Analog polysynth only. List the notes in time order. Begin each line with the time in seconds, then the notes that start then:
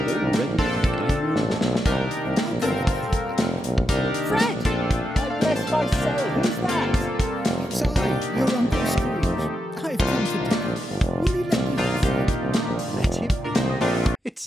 Already playing: D4 D#4 G4 A#4
0.58 C4 D4 F4 A4
1.85 D4 D#4 G4 A#4
2.62 C4 F4 A4 A#4
3.89 D4 D#4 G4 A#4
4.65 C4 D4 F4 A4
5.16 F4 D5
5.30 A4 F5
5.41 A#4 G5
5.56 C5 A5
5.67 A4 F5
5.81 F4 D5
5.92 A#3 D4 D#4 G4
6.68 A#3 C4 F4 A4
7.96 A#3 D4 D#4 F#4
8.03 G4
8.72 A3 C4 D#4 G4
9.99 A#3 D4 D#4 F4
11.77 A#3 D4 D#4 F4
12.02 A#3 D4 D#4 G4
13.44 D4 A#4
13.55 D#4 C5
13.70 G4 D#5
13.81 A3 C4 D4 F4